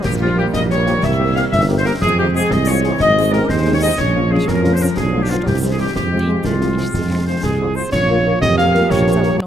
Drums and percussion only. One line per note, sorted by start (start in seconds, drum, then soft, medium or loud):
0.04 concert bass drum medium
0.04 snare medium
0.04 crash soft
0.54 concert bass drum medium
0.54 snare medium
0.70 snare medium
0.87 snare soft
1.03 concert bass drum medium
1.03 snare medium
1.36 snare soft
1.53 concert bass drum medium
1.53 snare medium
2.02 concert bass drum medium
2.02 snare medium
2.51 concert bass drum medium
2.51 snare medium
2.68 snare medium
2.84 snare soft
3.00 concert bass drum medium
3.00 snare medium
3.33 snare soft
3.49 concert bass drum medium
3.49 snare medium
3.98 concert bass drum medium
3.98 snare medium
3.98 crash soft
4.48 concert bass drum medium
4.48 snare medium
4.64 snare medium
4.81 snare soft
4.97 concert bass drum medium
4.97 snare medium
5.30 snare soft
5.47 concert bass drum medium
5.47 snare medium
5.96 concert bass drum medium
5.96 snare medium
6.44 concert bass drum medium
6.44 snare medium
6.61 snare medium
6.77 snare soft
6.94 concert bass drum medium
6.94 snare medium
7.43 concert bass drum medium
7.43 snare medium
7.93 concert bass drum medium
7.93 snare medium
7.93 crash soft
8.42 concert bass drum medium
8.42 snare medium
8.58 snare medium
8.75 snare soft
8.91 concert bass drum medium
8.91 snare medium
9.07 snare medium
9.23 snare soft